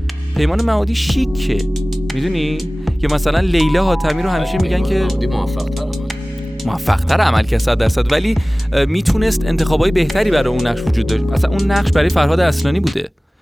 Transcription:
Already playing: C#2 E3 B3 C#4 D#4 G#4
0.09 finger snap, closed hi-hat
0.36 C#2, kick
0.59 closed hi-hat
1.06 E1 E3 G#3, kick, closed hi-hat
1.11 C#4 D4
1.15 F#4
1.59 closed hi-hat
1.76 closed hi-hat
1.93 closed hi-hat
2.10 finger snap, closed hi-hat
2.60 closed hi-hat
2.87 E1, kick
3.09 closed hi-hat
3.37 E1, kick
3.60 B5, closed hi-hat
3.87 G#5
4.10 F#5, finger snap, closed hi-hat
4.38 E5
4.57 A1 D#3 A3, kick, closed hi-hat
4.61 B3 C#4 C#5
4.65 G#4
5.10 closed hi-hat
5.60 closed hi-hat
5.77 closed hi-hat
5.93 closed hi-hat
6.10 finger snap, closed hi-hat
6.60 closed hi-hat
6.87 E2, kick
7.09 closed hi-hat
7.37 A1, kick
7.60 closed hi-hat
7.86 A1, kick
8.10 finger snap, closed hi-hat
8.36 A1, kick
8.59 closed hi-hat
8.87 A2
9.06 E1 E3 G#3, kick, closed hi-hat
9.10 B3 D#4
9.15 F#4
9.59 closed hi-hat
10.10 G#4 C#5, finger snap, closed hi-hat
10.37 F#4 B4
10.59 closed hi-hat
10.87 B1 D#4 G#4, kick
11.06 D#3 A3, closed hi-hat
11.10 B3 C#4
11.15 G#4
11.36 B1, kick
11.59 closed hi-hat
11.76 closed hi-hat
11.86 D#2, kick
11.93 closed hi-hat
12.10 closed hi-hat
12.59 closed hi-hat
12.87 snare

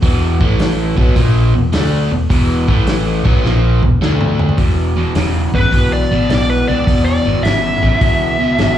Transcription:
0.03 E1 E2 B2 E3, kick, open hi-hat
0.41 A1 A2 E3 A3, kick
0.59 snare, open hi-hat
0.97 B1 B2 F#3 B3, kick
1.16 A#1 A#2 F3 A#3, kick, open hi-hat
1.54 E1 E2 B2
1.73 D2 D3 A3 D4, snare, open hi-hat
2.12 E1 E2 B2
2.30 E1 E2 B2 E3, kick, open hi-hat
2.68 A1 A2 E3 A3, kick
2.87 snare, open hi-hat
3.25 B1 B2 F#3 B3, kick
3.44 A#1 A#2 F3 A#3, snare
3.83 E1 E2 B2, kick
4.02 D2 D3 A3 D4, snare
4.21 mid tom
4.39 floor tom
4.49 floor tom
4.58 E1 E2 B2, kick, open hi-hat
4.96 E2 B2
5.15 E1 E2 C#3, snare, open hi-hat
5.54 G#1 E2 C#3 B4, kick
5.72 B1 E2 B2, kick, open hi-hat
5.93 D5
6.11 A1 E2 B2
6.30 B1 E2 B2 D5, snare, open hi-hat
6.50 B4
6.68 C#2 E2 B2 D5
6.87 E1 E2 B2, kick, open hi-hat
7.05 D5
7.24 G#1 E2 B2
7.43 G#1 E2 C#3 E5, snare, open hi-hat
7.81 A1 E2 C#3, kick
8.00 C#2 E2 B2, kick, open hi-hat
8.40 E2 B2
8.58 G#1 E2 B2, snare, open hi-hat

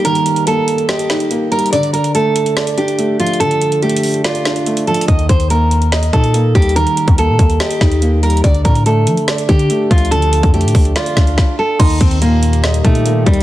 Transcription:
Already playing: D#3 G3 A#3 D#4 D#5
0.05 D#3 A#4, closed hi-hat
0.15 closed hi-hat
0.26 closed hi-hat
0.36 closed hi-hat
0.47 A#3 A4, closed hi-hat
0.68 closed hi-hat
0.78 closed hi-hat
0.89 G4 D#5, snare, closed hi-hat
0.99 closed hi-hat
1.10 D#4, snare, closed hi-hat
1.20 closed hi-hat
1.31 A#3, closed hi-hat
1.52 G3 A#4, closed hi-hat
1.59 closed hi-hat
1.66 closed hi-hat
1.72 D3 D5, closed hi-hat
1.83 closed hi-hat
1.93 A#4, closed hi-hat
2.04 closed hi-hat
2.15 A3 A4, closed hi-hat
2.36 closed hi-hat
2.46 closed hi-hat
2.56 D5, snare, closed hi-hat
2.67 closed hi-hat
2.78 D4 G4, closed hi-hat
2.88 closed hi-hat
2.99 A3, closed hi-hat
3.20 F3 F4, closed hi-hat
3.27 closed hi-hat
3.34 closed hi-hat
3.40 D3 A4, closed hi-hat
3.51 closed hi-hat
3.62 closed hi-hat
3.72 closed hi-hat
3.82 A3 G4, closed hi-hat
3.89 closed hi-hat
3.97 closed hi-hat
4.03 open hi-hat
4.14 closed hi-hat
4.24 F4 D5, snare, closed hi-hat
4.35 closed hi-hat
4.45 D4, snare, closed hi-hat
4.56 closed hi-hat
4.66 A3, closed hi-hat
4.77 closed hi-hat
4.87 F3 A4, closed hi-hat
4.94 closed hi-hat
5.01 closed hi-hat
5.08 D#2 D#3 D#5, kick, closed hi-hat
5.19 closed hi-hat
5.29 D#2 C5, kick, closed hi-hat
5.40 closed hi-hat
5.50 A#3 A#4, closed hi-hat
5.71 closed hi-hat
5.82 closed hi-hat
5.92 D#5, snare, closed hi-hat
6.03 closed hi-hat
6.13 A#2 D#4 A4, kick, closed hi-hat
6.24 closed hi-hat
6.34 A#3, closed hi-hat
6.55 D#2 G3 G4, kick, closed hi-hat
6.62 closed hi-hat
6.69 closed hi-hat
6.76 D#3 A#4, closed hi-hat
6.87 closed hi-hat
6.97 closed hi-hat
7.08 D#2, kick, closed hi-hat
7.18 A#3 A4, closed hi-hat
7.29 A#2
7.39 D#2, kick, closed hi-hat
7.50 closed hi-hat
7.60 G4 D#5, snare, closed hi-hat
7.71 closed hi-hat
7.81 D#2 D#4, kick, snare, closed hi-hat
7.92 closed hi-hat
8.02 A#3, closed hi-hat
8.23 G3 A#4, closed hi-hat
8.30 closed hi-hat
8.37 closed hi-hat
8.44 D2 D3 D5, kick, closed hi-hat
8.54 closed hi-hat
8.65 A2 A#4, kick, closed hi-hat
8.75 closed hi-hat
8.86 A3 A4, closed hi-hat
9.07 F3, closed hi-hat
9.17 closed hi-hat
9.28 D5, snare, closed hi-hat
9.38 closed hi-hat
9.49 D3 D4 G4, kick, closed hi-hat
9.59 closed hi-hat
9.70 A3, closed hi-hat
9.91 D2 F3 F4, kick, closed hi-hat
9.98 closed hi-hat
10.05 closed hi-hat
10.11 D3 A4, closed hi-hat
10.22 closed hi-hat
10.33 closed hi-hat
10.43 F2, kick, closed hi-hat
10.54 A3 G4, closed hi-hat
10.61 A2, closed hi-hat
10.68 closed hi-hat
10.75 D2, kick, open hi-hat
10.85 closed hi-hat
10.96 F4 D5, snare, closed hi-hat
11.06 closed hi-hat
11.17 D2 D4, kick, snare, closed hi-hat
11.27 closed hi-hat
11.38 kick, snare
11.59 A4
11.79 D#2 A#2 D#3 G3 D#4 G4 C6, kick, closed hi-hat, crash
11.90 closed hi-hat
12.01 D#2 C4, kick, closed hi-hat
12.11 closed hi-hat
12.22 A#2 A#3, closed hi-hat
12.43 closed hi-hat
12.53 closed hi-hat
12.64 D#5, snare, closed hi-hat
12.74 closed hi-hat
12.84 A#2 A3 D#4, kick, closed hi-hat
12.95 closed hi-hat
13.06 A#3, closed hi-hat
13.26 D#2 G3, kick, closed hi-hat
13.34 closed hi-hat

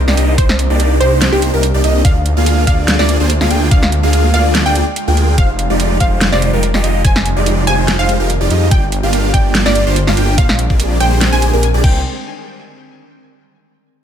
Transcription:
Already playing: A#3 C4 D4 D#4
0.08 C2 A#3 D4 D#4 G4 D5, snare
0.17 C2 A#3 D4 D#4 G4 D#5, closed hi-hat
0.38 C2 C5, kick, closed hi-hat
0.49 snare
0.59 closed hi-hat
0.70 C2 A#3 D4 D#4 G4 D5
0.80 closed hi-hat
1.00 C2 A#3 D4 D#4 G4 C5, closed hi-hat
1.21 snare, closed hi-hat
1.32 C2 A#3 D4 D#4 G4 C5
1.42 closed hi-hat
1.53 C2 A#3 D4 D#4 G4 A#4
1.63 closed hi-hat
1.74 C2 A#3 D4 D#4 G4 D5
1.84 C2 A#3 D4 D#4 G4 D#5, closed hi-hat
2.05 D2 D3 G#3 A#3 D4 F4 D5 F5, kick, closed hi-hat
2.26 closed hi-hat
2.37 D2 A#3 D4 F4 G#4 F5
2.46 closed hi-hat
2.67 D2 A#3 D4 D5 F5, kick, closed hi-hat
2.88 snare, closed hi-hat
2.99 D2 A#3 D4 F4 G#4 D5, snare
3.09 closed hi-hat
3.20 D2 A#3 D4 F4 G#4 C5
3.30 closed hi-hat
3.41 D2 A#3 D4 F4 G#4 F5, snare
3.50 D2 A#3 D4 F4 G#4 G5, closed hi-hat
3.71 D2 A#3 D4 D5 F5, kick, closed hi-hat
3.83 snare
3.92 closed hi-hat
4.03 D2 A#3 D4 F4 G#4 F5
4.13 closed hi-hat
4.34 D2 A#3 D4 F4 G#4 D5 F5, closed hi-hat
4.55 snare, closed hi-hat
4.66 D2 A#3 D4 F4 G#4 D5 G5
4.75 closed hi-hat
4.96 closed hi-hat
5.07 D2 A#3 D4 F4 G#4 G5
5.17 closed hi-hat
5.38 F1 D#3 G3 G#3 D#4 F4 G4 C5 F5, kick, closed hi-hat
5.59 closed hi-hat
5.70 F1 G#3 D#4 F4 G4 D5
5.80 closed hi-hat
6.00 F1 G#3 D#4 F4 G4 C5 F5, kick, closed hi-hat
6.21 snare, closed hi-hat
6.32 F1 G#3 D#4 F4 G4 C5 D5, snare
6.42 closed hi-hat
6.53 F1 G#3 D#4 F4 G4 A#4
6.63 closed hi-hat
6.74 F1 G#3 D#4 F4 G4 D5, snare
6.84 F1 G#3 D#4 F4 G4 D#5, closed hi-hat
7.04 F1 G#3 F4 G4 C5 G#5, kick, closed hi-hat
7.16 snare
7.26 closed hi-hat
7.36 F1 G#3 D#4 F4 G4 D5
7.46 closed hi-hat
7.67 F1 G#3 D#4 F4 G4 C5 G#5, closed hi-hat
7.88 snare, closed hi-hat
7.99 F1 G#3 D#4 F4 G4 C5 F5
8.09 closed hi-hat
8.20 F1 G#3 D#4 F4 G4 A#4
8.30 closed hi-hat
8.41 F1 G#3 D#4 F4 G4 D5
8.50 F2 G#3 D#4 F4 G4 D#5, closed hi-hat
8.71 G1 D3 A#3 D4 F4 D5 G5, kick, closed hi-hat
8.92 closed hi-hat
9.03 G1 A#3 D4 F4 G4 F5
9.13 closed hi-hat
9.34 G1 A#3 D4 F4 G4 D5 G5, kick, closed hi-hat
9.55 snare, closed hi-hat
9.66 G1 A#3 D4 F4 G4 D5, snare
9.75 closed hi-hat
9.87 G1 A#3 D4 F4 G4 C5
9.96 closed hi-hat
10.07 G1 A#3 D4 F4 G4 F5, snare
10.17 G1 A#3 D4 F4 G4 G5, closed hi-hat
10.38 A#1 G3 G#3 A#3 C4 C5 F5, kick, closed hi-hat
10.49 snare
10.59 closed hi-hat
10.70 A#1 A#3 D4 G4 G#4 D5, kick
10.80 closed hi-hat
11.00 A#1 A#3 D4 G4 G#4 C5 G5, closed hi-hat
11.21 snare, closed hi-hat
11.32 A#1 A#3 D4 G4 G#4 C5 G#5
11.42 closed hi-hat
11.53 A#1 A#3 D4 G4 G#4 A#4
11.63 closed hi-hat
11.74 A#1 A#3 D4 G4 G#4 D5
11.84 C2 D#3 A#3 C4 D4 D#4 G4 A#4 C5 G5, kick, crash

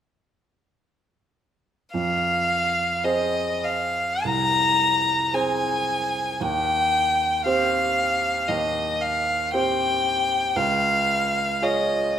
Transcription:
1.94 F2 F5
3.04 C4 G#4 C5 D#5
3.64 F5
4.25 C2 A#5
5.33 C4 G#4 C5 G#5
6.41 D#2 G5
7.46 C4 G4 C5 F5
8.48 D#2 D#5
9.01 F5
9.54 C4 G4 C5 G5
10.56 C#2 F5
11.62 F4 G#4 C#5 D#5

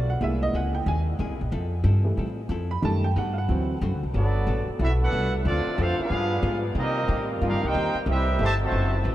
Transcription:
Already playing: B1 B3 D4 F#4
0.10 F#5
0.21 C2 C3 G#3 A#3 E4 G#4 E5
0.43 D#5
0.53 C#2 C3 A#3 E4 G#4 F#5
0.75 G5
0.86 D#2 C3 A#3 E4 G#4 G#5
1.19 E2 C3 A#3 E4 G#4
1.30 C2
1.41 A#1
1.52 F2 F3 C4 E4 A4
1.84 G2 F3 C4 E4 A4
2.04 E3 G3 A3
2.17 A2 F3 C4 E4 A4
2.49 F2 F3 C4 E4 A4
2.71 B5
2.82 F#2 B2 D#3 G3 A3 D#4 G4 A5
3.04 G5
3.16 G2 B2 A3 D#4 G4 F#5
3.34 F5
3.38 F#5
3.48 D2 D3 E3 F#3 A3 C4 F#4
3.81 F#2 D3 A3 C4 F#4
3.93 D2
4.03 C2
4.13 G1 F#3 G3 A3 B3 D4 F#4 A4 D5
4.47 A1 G3 B3 F#4 A4
4.68 muted upright bass stroke
4.79 B1 G3 B3 C4 E4 F#4 A4 E5
5.00 B3 D4 F#4 A4 B4 F#5
5.12 C2 G3 B3 F#4 A4
5.44 D2 D3 F3 A3 C4 D4 F4 A4 D5
5.66 muted upright bass stroke
5.78 F2 D3 A3 C4 D4 F4 A4 C5 F5
5.97 B3 D4 F4 G#4 B4 F5, muted upright bass stroke
6.10 G2 F3 G3 G#3 B3 F4 G#4
6.42 G#2 G3 B3 F4 G#4
6.75 C3 D#3 G3 A#3 C4 D#4 G4 A#4
6.79 C4 G4 A#4 D#5
7.08 A2 C3 A#3 D#4 G4
7.41 G2 C3 A#3 D#4 F4 G4
7.45 D4 G4 A#4 F5
7.52 D#2
7.62 C2 A#3 D#4 G4 A#4 C5 G5
7.74 D#2 C3 A#3 D#4 G4
7.94 muted upright bass stroke
8.06 C2 C3 G3 A3 C4 E4 G4 B4
8.10 C4 G4 B4 E5
8.39 G1 C3 E3 A3 C4 G4 B4
8.43 G4 C5 E5 A5
8.61 C3 F#3 A3 F#4 C5 E5 A5
8.71 F#1 D3 F#3 C4 E4 F#4 B4
9.04 A1 D3 C4 F#4 B4

